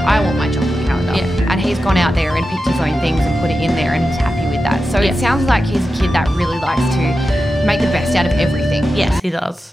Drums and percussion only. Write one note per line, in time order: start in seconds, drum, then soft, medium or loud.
0.10 kick loud
0.10 open hi-hat soft
0.61 snare loud
0.61 open hi-hat medium
0.87 kick loud
1.00 snare soft
1.14 open hi-hat medium
1.38 kick loud
1.64 snare loud
1.64 open hi-hat medium
1.89 kick loud
2.15 kick medium
2.15 open hi-hat medium
2.66 snare loud
2.66 open hi-hat medium
3.05 snare soft
3.17 kick loud
3.17 open hi-hat medium
3.68 snare loud
3.68 open hi-hat medium
4.20 kick loud
4.20 open hi-hat medium
4.71 snare loud
4.71 open hi-hat soft
4.85 snare soft
4.97 kick loud
5.22 open hi-hat medium
5.49 kick loud
5.74 snare loud
5.74 open hi-hat medium
6.00 kick loud
6.26 kick medium
6.26 open hi-hat medium
6.77 snare loud
6.77 open hi-hat medium
7.28 kick loud
7.28 open hi-hat medium
7.80 snare loud
7.80 open hi-hat medium
8.31 kick loud
8.31 open hi-hat medium
8.82 snare loud
8.82 open hi-hat medium
9.08 kick loud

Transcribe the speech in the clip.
I want my chocolate calendar." Yeah. And he's gone out there and picked his own things and put it in there, and he's happy with that. So Yeah. it sounds like he's a kid that really likes to make the best out of everything. Yes, he does.